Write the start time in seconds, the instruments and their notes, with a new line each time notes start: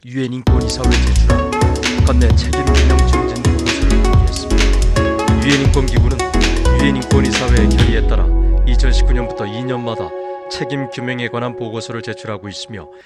0.47 sub bass B1, ambient pad B3, synth stab B3 C#4 D#4 F#4 A4, kick
0.61 closed hi-hat
0.70 closed hi-hat
0.84 sub bass B1, synth stab B3 C#4 D#4 F#4 A4, closed hi-hat
0.93 clap
1.07 cross-stick, closed hi-hat
1.16 sub bass A1, ambient pad F#4, closed hi-hat
1.20 ambient pad C#5
1.30 synth stab B3 C#4 D#4 F#4 A4, synth pluck C#5, kick, cross-stick, closed hi-hat
1.39 synth pluck C#5
1.52 synth pluck A4, closed hi-hat
1.61 synth stab B3 C#4 D#4 F#4 A4, kick, cross-stick, closed hi-hat
1.76 closed hi-hat
1.84 clap
1.98 sub bass C#2, kick
2.07 ambient pad C#4, closed hi-hat
2.21 closed hi-hat
2.30 sub bass C#2, kick
2.44 closed hi-hat
2.53 synth pluck F#4, closed hi-hat
2.67 sub bass C#2, synth stab B3 C#4 D#4 E4 G#4, synth pluck F#4, ambient pad G#4, closed hi-hat
2.76 clap
2.90 synth pluck F#4, ambient pad D#5, cross-stick, closed hi-hat
2.99 sub bass B1, synth pluck F#4, closed hi-hat
3.13 synth stab B3 C#4 D#4 E4 G#4, synth pluck F#4, cross-stick, closed hi-hat
3.36 closed hi-hat
3.45 synth stab B3 C#4 D#4 E4 G#4, kick, cross-stick, closed hi-hat
3.59 closed hi-hat
3.68 clap
3.82 sub bass F#1, closed hi-hat
3.90 synth stab A3 C#4 E4 F#4 G#4, ambient pad F#4, closed hi-hat
4.05 synth pluck F#4, closed hi-hat
4.13 sub bass F#1, kick
4.27 closed hi-hat
4.36 closed hi-hat
4.50 sub bass F#1, synth stab A3 C#4 E4 F#4 G#4, closed hi-hat
4.58 ambient pad C#5, clap
4.73 ambient pad G#5, cross-stick, closed hi-hat
4.82 sub bass E1, closed hi-hat
4.96 synth stab A3 C#4 E4 F#4 G#4, synth pluck C#5, kick, cross-stick, closed hi-hat
5.05 synth pluck C#5
5.19 synth pluck A4, closed hi-hat
5.28 synth stab A3 C#4 E4 F#4 G#4, kick, cross-stick, closed hi-hat
5.42 closed hi-hat
5.51 clap
5.65 sub bass E1, kick
5.74 ambient pad E4, closed hi-hat
5.88 closed hi-hat
5.97 sub bass E1, ambient pad F#5, kick
6.11 closed hi-hat
6.19 synth pluck F#4, closed hi-hat
6.33 sub bass E1, synth stab G#3 B3 D#4 E4 G#4, synth pluck F#4, ambient pad B4, closed hi-hat
6.42 clap
6.56 cross-stick, closed hi-hat
6.65 sub bass B1, synth pluck B4, closed hi-hat
6.79 synth stab G#3 B3 D#4 E4 G#4, cross-stick, closed hi-hat
7.02 closed hi-hat
7.11 synth stab G#3 B3 D#4 E4 G#4, kick, cross-stick, closed hi-hat
7.25 closed hi-hat
7.34 clap
7.48 sub bass B1, closed hi-hat
7.57 synth stab G#3 B3 D#4 E4 G#4, closed hi-hat
7.71 closed hi-hat
7.80 sub bass F#1, synth stab A3 C#4 E4 F#4 G#4, ambient pad F#4, kick, clap, floor tom
7.88 ambient pad C#5
7.96 ambient pad G#5